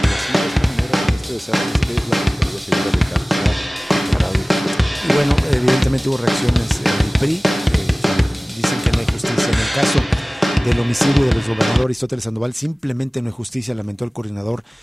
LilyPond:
\new DrumStaff \with { instrumentName = "Drums" } \drummode { \time 4/4 \tempo 4 = 203 <cymc bd>8 hho8 <hho sn>8 hho16 bd16 <hho bd>8 <hho bd>8 <hho sn>8 <hho bd>8 | hho8 hho8 <hho sn>8 hho16 bd16 <hho bd>8 <hho bd>8 <hho sn>8 <hho bd>8 | <hho bd>8 hho8 <hho sn>8 hho16 bd16 <hho bd>8 <hho bd>8 <hho sn>8 <cymc bd>8 | r8 hho8 <hho sn>8 hho16 bd16 <hho bd>8 <hho bd>8 <hho sn>8 sn8 |
<cymc bd>8 hho8 <hho sn>8 hho16 bd16 <hho bd>8 <hho bd>8 <hho sn>8 <hho bd>8 | hho8 hho8 <hho sn>8 hho16 bd16 <hho bd>8 <hho bd>8 <hho sn>8 <hho bd>8 | <hho bd>8 hho8 <hho sn>8 hho16 bd16 <hho bd>8 <hho bd>8 <hho sn>8 <hho bd>8 | hho8 hho8 <hho sn>8 hho16 bd16 <hho bd>8 <hho bd>8 sn8 sn8 |
<cymc bd>4 <cymc sn>8 bd8 <cymc bd>4 <cymc sn>8 bd8 | <cymc bd>4 <cymc sn>8 bd8 <cymc bd>4 <cymc sn>8 bd8 | }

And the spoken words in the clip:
Y así de esta manera, con este desastre, es que la Fiscalía asegura que el caso está aclarado y resuelto. Y bueno, evidentemente hubo reacciones en el PRI eh, que dicen que no hay justicia. En el caso del homicidio del exgobernador Aristóteles Sandoval, simplemente no hay justicia, lamentó el coordinador